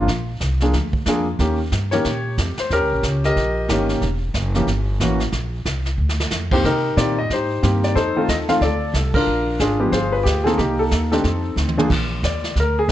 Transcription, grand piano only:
0.62 F3 A#3 D4 G#4
1.07 F3 A#3 D4 G#4
1.40 D#3 A#3 C#4 G4
1.91 D#3 A#3 C#4 G4 A#4 C#5
2.60 C5
2.72 C#4 G4 A#4
3.25 G4 A#4 D#5
3.69 D#3 A#3 C#4 G4
4.55 E3 A#3 C#4 G4
5.01 E3 A#3 C#4 F#4
6.52 D#3 A#3 C4 G4 C5
6.65 D#4 G4 A#4
6.97 D#3 A#3 C4 G4 D5
7.18 D#5
7.33 D#4 G4 C5
7.63 D#3 A#3 C4 G4
7.84 D5
7.96 D#4 A4 C5
8.16 D#3 A3 C4 F4
8.29 D#5
8.49 D#3 A3 C4 F4 F5
8.62 A4 D5
9.15 D4 F4 A#4
9.60 D4 F4 G#4
9.80 F3 G#3 B3 G4
9.92 F4 G#4 C5
10.13 B4
10.23 G4
10.44 D#3 A#3 C4 G#4 A4
10.58 A#3 D#4 G4
10.79 A4
11.12 D#3 A3 C4 D4 D#4 G4 A4
11.78 F3 A#3 D4 G#4
12.25 D5
12.60 A#4
12.79 G#4

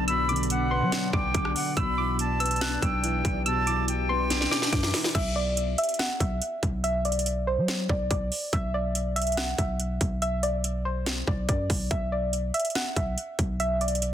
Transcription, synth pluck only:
0.08 E6
0.29 D6
0.71 C6
1.13 D6
1.34 D6
1.77 E6
1.98 D6
2.40 E6
2.61 F#6
2.82 E6
3.46 E6
3.67 D6
4.09 C6
4.51 D6
4.72 D6
5.15 E5
5.36 D5
5.78 E5
5.99 F#5
6.20 E5
6.84 E5
7.05 D5
7.47 C5
7.89 D5
8.10 D5
8.53 E5
8.74 D5
9.16 E5
9.37 F#5
9.58 E5
10.22 E5
10.43 D5
10.85 C5
11.27 D5
11.49 D5
11.91 E5
12.12 D5
12.54 E5
12.76 F#5
12.97 E5
13.60 E5
13.81 D5

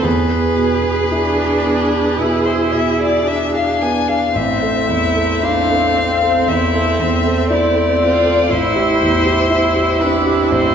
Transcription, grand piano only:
0.03 E2
0.30 G#4
0.56 B2
0.84 G#4
1.12 E4
1.38 G#4
1.64 B3
1.91 G#4
2.17 B2
2.45 G#4
2.72 B2
2.99 G#4
3.26 E4
3.54 G#4
3.82 B3
4.08 G#4
4.35 A1
4.62 A4
4.89 E2
5.16 A4
5.43 E4
5.70 A4
5.96 C4
6.22 A4
6.48 E2
6.75 A4
7.00 E2
7.25 A4
7.50 E4
7.75 A4
8.00 C4
8.25 A4
8.50 A1
8.76 G4
9.01 E2
9.26 G4
9.50 E4
9.76 G4
10.01 C4
10.26 G4
10.52 A1

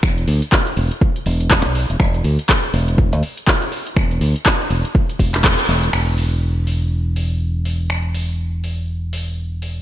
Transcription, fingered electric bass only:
0.03 E1
0.28 D2
0.77 E1
1.26 E1
1.65 B1
1.90 E1
2.00 E1
2.24 D2
2.74 E1
3.13 D2
3.97 E1
4.21 D2
4.70 E1
5.19 E1
5.69 E1
5.93 E1

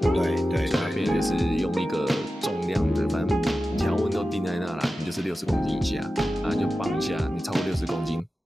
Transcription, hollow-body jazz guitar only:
0.06 A#4
0.74 C5
1.09 G#4
1.77 A#4
2.43 G#4
3.31 G#4
3.81 G4
4.15 F4
6.18 G#4
6.86 G4
7.55 D#4
7.89 F4

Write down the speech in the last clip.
对对，所以它变成就是用一个重量的，反正条纹都定在那啦，你就是六十公斤以下啊，就绑一下，你超过六十公斤